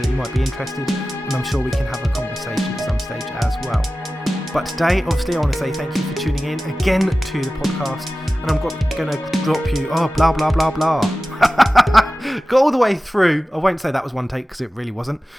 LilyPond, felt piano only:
\new Staff \with { instrumentName = "Felt piano" } { \time 4/4 \key gis \minor \tempo 4 = 142 fis'1 | cis''8 r8 dis''4. dis''4. | fis''1 | b'8 r8 ais'4. gis'4. |
fis'1 | dis''8 r8 cis''4. ais'4. | gis'1 | gis'8 r2. r8 | }